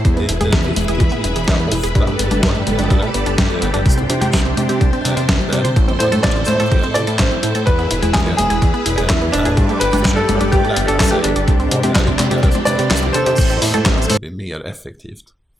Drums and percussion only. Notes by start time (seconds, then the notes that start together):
0.05 kick, closed hi-hat
0.17 closed hi-hat
0.29 closed hi-hat
0.41 closed hi-hat, high conga
0.52 kick, snare, closed hi-hat
0.64 closed hi-hat
0.76 closed hi-hat, high conga
0.88 closed hi-hat
1.00 kick, closed hi-hat
1.12 closed hi-hat
1.24 closed hi-hat
1.36 closed hi-hat
1.48 kick, snare, closed hi-hat
1.60 closed hi-hat
1.72 closed hi-hat
1.83 closed hi-hat
1.95 kick, closed hi-hat
2.07 closed hi-hat
2.19 closed hi-hat
2.31 closed hi-hat, high conga
2.43 kick, snare, closed hi-hat
2.55 closed hi-hat
2.67 closed hi-hat, high conga
2.79 closed hi-hat
2.90 kick, closed hi-hat
3.02 closed hi-hat
3.14 closed hi-hat
3.26 closed hi-hat
3.38 kick, snare, closed hi-hat
3.50 closed hi-hat
3.62 closed hi-hat
3.74 closed hi-hat
3.86 kick, closed hi-hat
3.98 closed hi-hat
4.10 closed hi-hat
4.22 closed hi-hat, high conga
4.33 kick, snare, closed hi-hat
4.45 closed hi-hat
4.57 closed hi-hat, high conga
4.69 closed hi-hat
4.81 kick, closed hi-hat
4.93 closed hi-hat
5.05 closed hi-hat
5.17 closed hi-hat
5.29 kick, snare, closed hi-hat
5.41 closed hi-hat
5.53 closed hi-hat
5.65 closed hi-hat
5.76 kick, closed hi-hat
5.88 closed hi-hat
6.00 closed hi-hat
6.12 closed hi-hat, high conga
6.24 kick, snare, clap, closed hi-hat
6.36 closed hi-hat
6.48 closed hi-hat, high conga
6.60 closed hi-hat
6.72 kick, closed hi-hat
6.84 closed hi-hat
6.95 closed hi-hat
7.07 closed hi-hat
7.19 kick, snare, clap, closed hi-hat
7.31 closed hi-hat
7.43 closed hi-hat
7.55 closed hi-hat
7.67 kick, closed hi-hat
7.79 closed hi-hat
7.91 closed hi-hat
8.03 closed hi-hat, high conga
8.14 kick, snare, clap, closed hi-hat
8.26 closed hi-hat
8.38 closed hi-hat, high conga
8.50 closed hi-hat
8.62 kick, closed hi-hat
8.74 closed hi-hat
8.86 closed hi-hat
8.98 closed hi-hat
9.10 kick, snare, clap, closed hi-hat
9.22 closed hi-hat
9.33 closed hi-hat
9.45 closed hi-hat
9.57 kick, closed hi-hat
9.69 closed hi-hat
9.81 closed hi-hat
9.93 closed hi-hat, high conga
10.05 kick, snare, clap, closed hi-hat
10.17 closed hi-hat
10.29 closed hi-hat, high conga
10.41 closed hi-hat
10.52 kick, closed hi-hat
10.65 closed hi-hat
10.76 closed hi-hat
10.88 closed hi-hat
11.00 kick, snare, clap, closed hi-hat
11.12 closed hi-hat
11.24 closed hi-hat
11.36 closed hi-hat
11.48 kick, closed hi-hat
11.60 closed hi-hat
11.71 closed hi-hat
11.83 closed hi-hat, high conga
11.95 kick, snare, clap, closed hi-hat
12.07 kick, closed hi-hat
12.19 clap, closed hi-hat, high conga
12.31 closed hi-hat
12.43 kick, closed hi-hat
12.55 closed hi-hat, high conga
12.67 closed hi-hat, high conga
12.79 closed hi-hat
12.91 snare, clap, closed hi-hat
13.03 closed hi-hat
13.14 closed hi-hat
13.26 closed hi-hat
13.38 kick, closed hi-hat, crash
13.50 closed hi-hat
13.62 open hi-hat
13.74 closed hi-hat, high conga
13.86 kick, snare, clap, closed hi-hat
13.98 closed hi-hat
14.10 open hi-hat, high conga